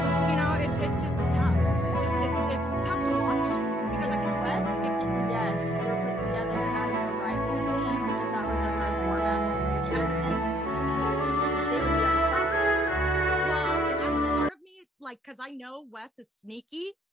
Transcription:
Already playing: french horn section E3, bassoon C#4, flute E4, oboe E4, violin section E4 E5
0.03 cello section E2, viola section A3 C#4
0.40 tuba E1, double bass section E1, timpani E2, cello section G#2
0.47 timpani E2
0.54 timpani E2
0.62 timpani E2
0.70 timpani E2
0.78 timpani E2, cello section F#2, viola section G#3 B3
0.86 timpani E2
0.93 timpani E2
1.02 timpani E2
1.09 timpani E2
1.16 timpani E2, cello section E2 F#3, viola section G#3 B3, flute F#5
1.23 timpani E2
1.30 timpani E2
1.38 timpani E2
1.46 timpani E2
1.55 double bass section A1, timpani A2, bassoon E3, cello section E3, oboe C#5, flute E5
1.93 cello section B3, viola section E4, violin section E4 C#5, french horn section E4 C#5, clarinet E4, flute B5
2.32 bassoon E3, cello section A3, clarinet C#4, french horn section E4 C#5, violin section E4 C#5, viola section E4, oboe C#5, flute A5
2.71 double bass section A1, bassoon E3, cello section C#4, clarinet F#4, oboe C#5, flute C#6
3.09 violin section E4 C#5, french horn section E4 C#5, viola section E4, clarinet E4
3.28 cello section B3, flute B5
3.49 bassoon E3, cello section A3, viola section E4, violin section E4 C#5, french horn section E4 C#5, clarinet F#4, oboe C#5, flute A5
3.87 double bass section B1, bassoon E3, cello section G#3, clarinet E4, oboe D5, flute G#5
4.24 clarinet D4, viola section E4, violin section E4 D5, french horn section E4 D5
4.45 cello section F#3, flute F#5
4.64 bassoon E3, cello section G#3, viola section E4, french horn section E4 D5, violin section E4 D5, clarinet E4, oboe D5, flute G#5
5.01 double bass section B1, cello section F#3, flute F#5
5.39 cello section E3, bassoon E3, viola section E4, violin section E4 D5, french horn section E4 D5, clarinet G#4, oboe D5, flute E5
5.79 cello section F#3, viola section E4, violin section E4 D5, french horn section E4 D5, flute F#5
6.16 double bass section A1, cello section E3, bassoon E3, clarinet A4, oboe C#5, flute E5
6.53 cello section B3, viola section E4, french horn section E4 C#5, clarinet E4, violin section A4 C#5, flute B5
6.93 bassoon E3, cello section A3, french horn section E4 C#5, viola section E4, clarinet F#4, violin section A4 C#5, oboe C#5, flute A5
7.30 double bass section A1, bassoon E3, cello section C#4, clarinet E4, oboe C#5, flute C#6
7.68 viola section E4, french horn section E4 C#5, violin section A4 C#5
7.87 cello section B3, flute B5
8.06 bassoon E3, cello section A3, french horn section E4 C#5, viola section E4, clarinet F#4, violin section A4 C#5, oboe C#5, flute A5
8.42 double bass section C#2, bassoon E3, cello section G#3, clarinet E4, oboe A4, flute G#5
8.80 viola section E4, french horn section E4 A4, clarinet E4, violin section A4 E5
8.98 cello section F#3, flute F#5
9.17 cello section G#3, viola section E4, violin section A4 E5, french horn section A4, flute G#5
9.53 double bass section C#2, cello section F#3, flute F#5
9.84 cello section F#3
9.89 bassoon E3, cello section E3, clarinet C#4, viola section E4, french horn section E4 A4, violin section A4 E5, oboe A4, flute E5
10.29 bassoon E3, cello section A3, viola section E4, french horn section E4 A4, clarinet E4, violin section A4 E5, oboe A4, flute A5
10.65 double bass section D2, bassoon F#3, cello section C#4, clarinet F#4, oboe A4, flute C#6
11.02 french horn section F#4 A4, clarinet G#4, viola section A4, violin section A4 F#5
11.20 cello section D4, flute D6
11.41 french horn section F#4 A4, clarinet F#4, viola section A4, violin section A4 F#5
11.76 double bass section C#2, bassoon E3, cello section E4, clarinet A4, flute E6
12.14 viola section A4, french horn section A4 C#5, violin section C#5 E5
12.33 cello section F#4, flute F#6
12.52 clarinet E4, cello section G#4, viola section A4, violin section C#5 E5, french horn section C#5, flute G#6
12.88 double bass section D2, bassoon D3, cello section F#4, clarinet F#4, oboe B4, flute F#6
13.25 viola section F#4, french horn section F#4 B4, clarinet A4, violin section B4 D5
13.64 cello section E4, viola section F#4, french horn section F#4 B4, clarinet G#4, violin section B4 D5, flute E6
14.00 double bass section D2, cello section D4, clarinet F#4, flute D6
14.37 viola section F#4, clarinet F#4, french horn section F#4 B4, violin section B4 D5

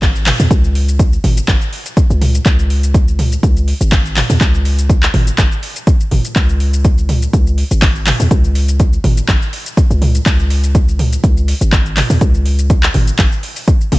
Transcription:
Already playing: 808-style bass G#1
0.02 kick, clap, closed hi-hat, shaker
0.15 shaker
0.26 clap, mid tom, open hi-hat
0.40 808-style bass E2, mid tom, open hi-hat, shaker
0.51 808-style bass C#2, kick, closed hi-hat, shaker
0.64 shaker
0.75 open hi-hat
0.88 closed hi-hat, shaker
0.99 kick, closed hi-hat, shaker
1.13 shaker
1.24 808-style bass G#1, mid tom, open hi-hat
1.37 closed hi-hat, shaker
1.48 808-style bass G#1, kick, clap, closed hi-hat, shaker
1.62 shaker
1.73 open hi-hat
1.86 closed hi-hat, shaker
1.97 kick, closed hi-hat, shaker
2.10 808-style bass C#2, shaker
2.22 mid tom, open hi-hat
2.35 closed hi-hat, shaker
2.46 808-style bass C#2, kick, clap, closed hi-hat, shaker
2.59 shaker
2.70 open hi-hat
2.83 closed hi-hat, shaker
2.94 kick, closed hi-hat, shaker
3.08 shaker
3.19 mid tom, open hi-hat
3.32 closed hi-hat, shaker
3.43 808-style bass C#2, kick, closed hi-hat, shaker
3.57 shaker
3.68 open hi-hat
3.81 808-style bass G#1, closed hi-hat, shaker
3.92 kick, clap, closed hi-hat, shaker
4.06 shaker
4.17 clap, mid tom, open hi-hat
4.30 808-style bass E2, mid tom, open hi-hat, shaker
4.41 808-style bass C#2, kick, clap, closed hi-hat, shaker
4.54 shaker
4.65 open hi-hat
4.78 closed hi-hat, shaker
4.89 kick, closed hi-hat, shaker
5.03 clap, shaker
5.14 808-style bass G#1, mid tom, open hi-hat
5.27 closed hi-hat, shaker
5.38 808-style bass G#1, kick, clap, closed hi-hat, shaker
5.52 shaker
5.63 open hi-hat
5.76 closed hi-hat, shaker
5.87 kick, closed hi-hat, shaker
6.00 shaker
6.11 808-style bass G#1, mid tom, open hi-hat
6.25 closed hi-hat, shaker
6.36 808-style bass C#2, kick, clap, closed hi-hat, shaker
6.49 shaker
6.60 open hi-hat
6.73 closed hi-hat, shaker
6.85 kick, closed hi-hat, shaker
6.98 shaker
7.09 mid tom, open hi-hat
7.22 closed hi-hat, shaker
7.33 808-style bass C#2, kick, closed hi-hat, shaker
7.47 shaker
7.58 open hi-hat
7.71 808-style bass G#1, closed hi-hat, shaker
7.82 kick, clap, closed hi-hat, shaker
7.96 shaker
8.07 clap, mid tom, open hi-hat
8.20 808-style bass E2, mid tom, open hi-hat, shaker
8.31 808-style bass C#2, kick, closed hi-hat, shaker
8.44 shaker
8.55 open hi-hat
8.68 closed hi-hat, shaker
8.80 kick, closed hi-hat, shaker
8.93 shaker
9.04 808-style bass G#1, mid tom, open hi-hat
9.17 closed hi-hat, shaker
9.28 808-style bass G#1, kick, clap, closed hi-hat, shaker
9.42 shaker
9.53 open hi-hat
9.66 closed hi-hat, shaker
9.77 kick, closed hi-hat, shaker
9.90 808-style bass C#2, shaker
10.02 mid tom, open hi-hat
10.15 closed hi-hat, shaker
10.26 808-style bass C#2, kick, clap, closed hi-hat, shaker
10.39 shaker
10.50 open hi-hat
10.64 closed hi-hat, shaker
10.75 kick, closed hi-hat, shaker
10.88 shaker
10.99 mid tom, open hi-hat
11.13 closed hi-hat, shaker
11.24 808-style bass C#2, kick, closed hi-hat, shaker
11.37 shaker
11.48 open hi-hat
11.61 808-style bass G#1, closed hi-hat, shaker
11.72 kick, clap, closed hi-hat, shaker
11.86 shaker
11.97 clap, mid tom, open hi-hat
12.10 808-style bass E2, mid tom, open hi-hat, shaker
12.21 808-style bass C#2, kick, closed hi-hat, shaker
12.34 shaker
12.46 open hi-hat
12.59 closed hi-hat, shaker
12.70 kick, closed hi-hat, shaker
12.83 clap, shaker
12.94 808-style bass G#1, mid tom, open hi-hat
13.07 closed hi-hat, shaker
13.19 808-style bass G#1, kick, clap, closed hi-hat, shaker
13.32 shaker
13.43 open hi-hat
13.56 open hi-hat, shaker
13.68 kick, closed hi-hat, shaker
13.81 shaker
13.92 808-style bass G#1, mid tom, open hi-hat, high tom

